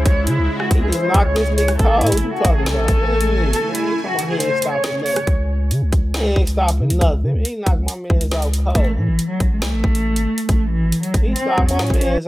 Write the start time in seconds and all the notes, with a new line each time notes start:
Already playing: C#3 G#3 E4
0.06 C#2 C#5, kick, closed hi-hat
0.27 C#3 E4, closed hi-hat
0.38 C#2
0.60 F#4, cross-stick
0.71 C#2, kick, closed hi-hat
0.82 G#4
0.92 C5, closed hi-hat
1.14 C#2, kick, closed hi-hat
1.25 C#5
1.36 snare, closed hi-hat
1.57 C#5, closed hi-hat
1.68 cross-stick, closed hi-hat
1.79 A1 A3 A4 G#5, kick, closed hi-hat
2.01 A2 E4, closed hi-hat
2.07 closed hi-hat
2.12 A1, closed hi-hat
2.17 closed hi-hat
2.34 F#4
2.45 A1, kick, closed hi-hat
2.56 G#4
2.66 C2 A4, snare, closed hi-hat
2.77 A1
2.88 A1, kick, closed hi-hat
3.21 closed hi-hat
3.42 G#1
3.53 A4, closed hi-hat
3.75 E4, closed hi-hat
4.08 F#4
4.19 closed hi-hat
4.30 G#4
4.40 C5, closed hi-hat
4.62 closed hi-hat
4.73 C#5
4.84 snare, closed hi-hat
5.05 C#5, open hi-hat
5.16 cross-stick, closed hi-hat
5.27 C#2, kick, closed hi-hat
5.71 C#3, closed hi-hat
5.82 C#2
5.92 C#2, kick, closed hi-hat
6.14 snare, closed hi-hat
6.36 C#2, kick
6.47 closed hi-hat
6.68 closed hi-hat
6.79 C#3
6.90 C#2, closed hi-hat
7.01 C#2, kick, closed hi-hat
7.23 C#3
7.34 C#2
7.45 closed hi-hat
7.66 C#2, kick, closed hi-hat
7.88 closed hi-hat
8.10 C#2, kick
8.21 closed hi-hat
8.31 snare, closed hi-hat
8.42 closed hi-hat
8.53 closed hi-hat
8.75 A1 A3, kick, closed hi-hat
8.97 A2 E3
9.08 A1
9.19 closed hi-hat
9.29 F#3
9.40 A1, kick, closed hi-hat
9.51 G#3
9.62 C2 A3, snare, closed hi-hat
9.73 A1
9.84 A1, kick
9.95 closed hi-hat
10.16 G#1, closed hi-hat
10.38 closed hi-hat
10.49 A1 A3, kick, closed hi-hat
10.71 E3
10.82 G#1
10.92 closed hi-hat
11.03 F#3, closed hi-hat
11.14 A1, kick, closed hi-hat
11.25 G#3
11.36 C4, closed hi-hat
11.58 E2, kick
11.69 C#4, closed hi-hat
11.79 A2, snare, closed hi-hat
11.87 A1, kick, closed hi-hat
11.94 closed hi-hat
12.01 C#4, closed hi-hat